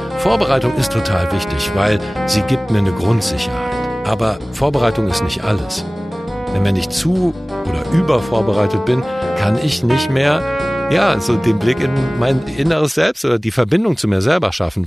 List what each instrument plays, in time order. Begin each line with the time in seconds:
Already playing: fretless electric bass C#2, nylon-string guitar C#3 F3 C4 D#4
0.10 trombone C4, pandeiro
0.29 fretless electric bass G#1, nylon-string guitar G#2, pandeiro
0.47 nylon-string guitar F3 C4 D#4, pandeiro
0.63 trombone D#4, pandeiro
0.78 fretless electric bass G#1, nylon-string guitar F3 C4 D#4, trombone C#4, pandeiro
0.98 fretless electric bass C#2, nylon-string guitar C#3 F3 C4 D#4, pandeiro
1.16 pandeiro
1.31 nylon-string guitar F3 C4 D#4, trombone G#3, pandeiro
1.47 fretless electric bass C#2, pandeiro
1.65 fretless electric bass C#2, nylon-string guitar G#2, pandeiro
1.84 nylon-string guitar F3 C4 D#4, pandeiro
1.99 trombone G#3, pandeiro
2.15 fretless electric bass C#2, nylon-string guitar F#3 A#3 D#4, trombone C4, pandeiro
2.35 fretless electric bass C2, nylon-string guitar C3, pandeiro
2.54 pandeiro
2.68 trombone A#3, pandeiro
2.84 nylon-string guitar F#3 A#3 D#4, pandeiro
3.03 fretless electric bass F#2, nylon-string guitar C3, trombone A#3, pandeiro
3.22 nylon-string guitar F#3 A#3 D#4, trombone C4, pandeiro
3.37 trombone B3, pandeiro
3.52 fretless electric bass A#1, pandeiro
3.72 fretless electric bass B1, nylon-string guitar B2 D#3 A3 C#4, pandeiro
3.90 pandeiro
4.05 pandeiro
4.21 fretless electric bass B1, nylon-string guitar D#3 A3 C#4, pandeiro
4.40 fretless electric bass B1, nylon-string guitar F#2, pandeiro
4.58 fretless electric bass F#1, nylon-string guitar D#3 A3 C#4, pandeiro
4.73 fretless electric bass G#1, trombone A3, pandeiro
4.89 fretless electric bass A1, trombone C#4, pandeiro
5.08 fretless electric bass A#1, nylon-string guitar A#2 D#3 G#3 C#4, trombone A#3, pandeiro
5.28 pandeiro
5.42 nylon-string guitar D#3 G#3 C#4, trombone A#3, pandeiro
5.59 trombone F#3, pandeiro
5.77 fretless electric bass F2, nylon-string guitar F2, trombone G#3, pandeiro
5.96 nylon-string guitar D#3 G#3 C#4, pandeiro
6.12 trombone A#3, pandeiro
6.27 fretless electric bass G#1, trombone B3, pandeiro
6.47 fretless electric bass G1, nylon-string guitar G2 F3 B3 D4, pandeiro
6.65 pandeiro
6.80 nylon-string guitar F3 B3 D4, pandeiro
6.96 fretless electric bass G1, pandeiro
7.15 fretless electric bass G1, nylon-string guitar D3, pandeiro
7.33 nylon-string guitar F3 B3 D4, pandeiro
7.49 trombone G3, pandeiro
7.65 fretless electric bass A1, trombone B3, pandeiro
7.84 fretless electric bass C2, nylon-string guitar C3 G3 A#3 D#4, trombone A#3, pandeiro
8.03 pandeiro
8.18 nylon-string guitar G3 A#3 D#4, trombone A#3, pandeiro
8.34 nylon-string guitar G3 A#3 D#4, trombone G3, pandeiro
8.53 nylon-string guitar G2, fretless electric bass G2, trombone A3, pandeiro
8.71 pandeiro
8.87 nylon-string guitar G3 A#3 D#4, trombone A#3, pandeiro
9.02 fretless electric bass E2, trombone C4, pandeiro
9.22 fretless electric bass F2, nylon-string guitar F3 A3 D#4 F#4, pandeiro
9.40 pandeiro
9.55 nylon-string guitar A3 D#4 F#4, pandeiro
9.71 fretless electric bass F2, pandeiro
9.90 fretless electric bass F2, nylon-string guitar A3 D#4 F#4, trombone D#4, pandeiro
10.09 nylon-string guitar A3 D#4 F#4, pandeiro
10.23 trombone C#4, pandeiro
10.40 fretless electric bass B1, pandeiro
10.59 fretless electric bass A#1, nylon-string guitar A#2 G#3 C#4 F4, pandeiro
10.78 pandeiro
10.93 pandeiro
11.08 nylon-string guitar G#3 C#4 F4, trombone A#3, pandeiro
11.28 fretless electric bass F2, nylon-string guitar F3, pandeiro
11.46 pandeiro
11.60 trombone G#3, nylon-string guitar G#3 C#4 F4, pandeiro
11.77 fretless electric bass F2, pandeiro
11.96 fretless electric bass A#1, nylon-string guitar A#2 G#3 C#4 F4, pandeiro
12.15 pandeiro
12.29 nylon-string guitar G#3 C#4 F4, pandeiro
12.46 fretless electric bass A#1, pandeiro
12.65 fretless electric bass A#1, nylon-string guitar F3, pandeiro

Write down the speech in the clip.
Vorbereitung ist total wichtig, weil sie gibt mir eine Grundsicherheit. Aber Vorbereitung ist nicht alles. Denn wenn ich zu oder übervorbereitet bin, kann ich nicht mehr ja, so den Blick in mein inneres Selbst oder die Verbindung zu mir selber schaffen,